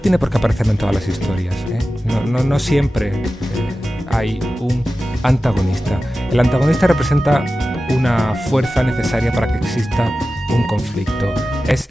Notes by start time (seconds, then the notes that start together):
0.04 G#1 F#3, closed hi-hat, claves, shekere
0.21 muted clean electric guitar stroke, closed hi-hat, high conga, shekere
0.34 D#3 F#3 B3 D#4 A#4, closed hi-hat, shekere
0.49 B2, muted clean electric guitar stroke, kick, claves, shekere
0.64 G#1, muted clean electric guitar stroke, kick, snare, closed hi-hat, shekere
0.79 D#3 F#3 B3 D#4 A#4, closed hi-hat, shekere
0.92 D#3 B3 F#4 A#4, muted clean electric guitar stroke, kick, snare, closed hi-hat, high conga, claves, shekere
1.08 G#1, snare, shekere
1.21 F#3 G#3 B3 D#4 A#4, closed hi-hat, high conga, shekere
1.37 muted clean electric guitar stroke, closed hi-hat, claves, shekere
1.50 G#1 F#3 B3 D#4 A#4, closed hi-hat, shekere
1.64 F3 F#4 A#4, muted clean electric guitar stroke, closed hi-hat, shekere
1.78 G#1 B2 B3 F#4 A#4, kick, closed hi-hat, claves, shekere
1.96 muted clean electric guitar stroke, shekere
2.08 F#3 B3 D#4 A#4, muted clean electric guitar stroke, closed hi-hat, high conga, shekere
2.23 C#3 F#4 A#4, muted fingered electric bass stroke, muted clean electric guitar stroke, shekere
2.37 G#1 D#3 B3 F#4 A#4, closed hi-hat, claves, shekere
2.53 muted clean electric guitar stroke, high conga, shekere
2.67 F3 F#3 B3 D#4 A#4, closed hi-hat, shekere
2.82 muted clean electric guitar stroke, kick, claves, shekere
2.95 G#1 B3 F#4 A#4, muted clean electric guitar stroke, kick, closed hi-hat, shekere
3.12 D#3 F#3 B3 D#4, shekere
3.24 F#3, muted clean electric guitar stroke, kick, snare, closed hi-hat, high conga, claves, shekere
3.40 G#1 F#3, snare, shekere
3.54 F3 F#3 B3 D#4 A#4, closed hi-hat, high conga, shekere
3.69 F#3, muted clean electric guitar stroke, closed hi-hat, claves, shekere
3.82 G#1 F#3 B3 D#4 F#4 A#4, closed hi-hat, shekere
3.99 D#3, muted clean electric guitar stroke, high conga, shekere
4.10 G#1 B3 F#4 A#4, kick, closed hi-hat, claves, shekere
4.27 muted clean electric guitar stroke, closed hi-hat, shekere
4.41 F3 F#3 B3 D#4 A#4, closed hi-hat, high conga, shekere
4.56 muted fingered electric bass stroke, muted clean electric guitar stroke, closed hi-hat, shekere
4.69 G#1 D#3, closed hi-hat, claves, shekere
4.85 muted clean electric guitar stroke, snare, closed hi-hat, high conga, shekere
4.98 D#3 F#3 B3 D#4 A#4, open hi-hat, shekere
5.14 B2, muted clean electric guitar stroke, kick, snare, claves, shekere
5.27 G#1, muted clean electric guitar stroke, kick, closed hi-hat, shekere
5.43 D#3 F#3 B3 A#4, muted clean electric guitar stroke, closed hi-hat, shekere
5.54 D#3 B3 F#4 A#4 G#5, muted clean electric guitar stroke, kick, snare, closed hi-hat, high conga, claves, shekere
5.70 G#1 F5, snare, shekere
5.84 C#2 F#3 G#3 B3 D#4 A#4 D#5, closed hi-hat, high conga, shekere
6.00 B1 C#5, muted clean electric guitar stroke, closed hi-hat, claves, shekere
6.14 A#1 F#3 B3 D#4 A#4, closed hi-hat, shekere
6.28 G#1 F3 F#4 B4, muted clean electric guitar stroke, closed hi-hat, shekere
6.41 G#1 F#3 B3 D#4 F#4 A#4, muted clean electric guitar stroke, kick, closed hi-hat, claves, shekere
6.47 D#5
6.60 muted clean electric guitar stroke, snare
6.73 D#3, muted clean electric guitar stroke, snare, closed hi-hat, high conga, shekere
6.87 C#2 C#3 B3 D#4 A#4, snare, shekere
7.01 D#3, muted clean electric guitar stroke, closed hi-hat, claves, shekere
7.17 kick, high conga
7.29 G#2 F3 F#3 B3 D#4 F#4 A#4 F#5, closed hi-hat, high conga, low conga, shekere
7.46 muted clean electric guitar stroke, closed hi-hat, claves, shekere
7.59 F#3 B3 D#4 A#4, kick, closed hi-hat, shekere
7.74 D#2 D#3 B3 D#4 A#4 G#5, high conga
7.89 F#3, muted clean electric guitar stroke, snare, closed hi-hat, claves, shekere
8.03 F#1 F#3 D#5, closed hi-hat, shekere
8.17 F3 F#3 B3 D#4 A#4, closed hi-hat, high conga, shekere
8.33 F#3 F5, muted clean electric guitar stroke, high conga, claves
8.45 G#2 B3 F#4 C#5, muted clean electric guitar stroke, open hi-hat, low conga, shekere
8.61 D#3 F#5, muted fingered electric bass stroke, muted clean electric guitar stroke, snare, shekere
8.75 G#1 F#3 B3 D#4 A#4, kick, closed hi-hat, claves, shekere
8.90 B3 F#4 C#5, muted clean electric guitar stroke
9.03 F3, muted clean electric guitar stroke, snare, closed hi-hat, high conga, low conga, shekere
9.20 C#2 B3 D#4 A#4, snare, closed hi-hat, shekere
9.33 F#3 B3 F#4 B4, muted clean electric guitar stroke, closed hi-hat, low conga, claves, shekere
9.49 kick
9.61 G#2 D#3 F#3 B3 D#4 A#4 G#5, closed hi-hat, high conga, low conga, shekere
9.78 B2, muted clean electric guitar stroke, closed hi-hat, claves, shekere
9.91 F#3 B3 D#4 A#4 A#5, kick, closed hi-hat, shekere
10.06 D#2 B3 D#4 A#4, high conga
10.20 D#3, muted clean electric guitar stroke, snare, closed hi-hat, claves, shekere
10.35 F#1, shekere
10.48 F#3 G#3 B3 D#4 F#4 A#4 B4, closed hi-hat, high conga, shekere
10.64 muted clean electric guitar stroke, high conga, claves
10.77 G#2 F#4 C#5, muted clean electric guitar stroke, open hi-hat, low conga, shekere
10.93 F3 F#4 A#4, muted fingered electric bass stroke, muted clean electric guitar stroke, shekere
11.06 G#1 B2 F#3 B3 D#4 F#4 A#4 B4 D#5, kick, snare, closed hi-hat, claves, shekere
11.24 muted clean electric guitar stroke
11.36 D#3, muted clean electric guitar stroke, snare, closed hi-hat, high conga, low conga, shekere
11.51 C#2 C#3 B3 D#4 A#4, snare, shekere
11.64 D#3, muted clean electric guitar stroke, closed hi-hat, low conga, claves, shekere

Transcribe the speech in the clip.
tiene por qué aparecer en todas las historias. ¿eh? No, no, no, siempre eh, hay un antagonista. El antagonista representa una fuerza necesaria para que exista un conflicto. Es